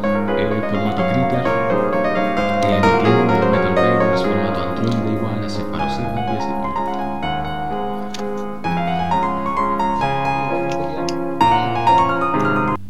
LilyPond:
\new Staff \with { instrumentName = "Grand piano" } { \time 3/4 \key des \major \tempo 4 = 128 << { des''16 bes'16 <aes' ces''>8 des''16 ees''16 f''16 ges''16 <des'' f''>8. ees''16 | <bes' des''>8 <aes' c''>8 des''16 ees''16 <des'' f''>8 <c'' f''>8. ees''16 | bes'16 ges'16 <f' aes'>8 bes'16 c''16 <bes' des''>8 <c'' ees''>8 des''16 bes'16 | <f' aes'>2~ <f' aes'>8 r8 |
aes''16 f''16 aes''16 ges''16 aes''16 bes''8 c'''16 bes''16 ges''16 aes''8 | ges''8 ges''2~ ges''8 | aes''16 f''16 ges''16 aes''16 bes''16 c'''8 des'''16 c'''8 bes''8 | aes''8 aes''2~ aes''8 |
bes''16 ges''8 aes''16 bes''16 des'''16 f'''16 ees'''8 f'''16 ees'''16 c'''16 | } \\ { aes,8 <aes des' f'>8 <aes des' f'>8 <aes des' f'>8 ges,8 <bes des' ges'>8 | bes,8 <g bes ees'>8 <g bes ees'>8 <g bes ees'>8 aes,8 <aes c' ees'>8 | bes,8 <ges des' ges'>8 <ges des' ges'>8 <ges des' ges'>8 <ges des' ges'>8 <ges des' ges'>8 | aes,8 <aes des' f'>8 <aes des' f'>8 <aes des' f'>8 aes,8 <aes c' ees'>8 |
des,4 <aes des' f'>4 <aes des' f'>4 | ees,4 <aes c' aes'>4 <aes c' aes'>4 | f,4 <aes des' f'>4 <aes des' f'>4 | des4 <f des' f'>4 <f des' f'>4 |
bes,4 <f des' f'>4 <c ees aes aes'>4 | } >> }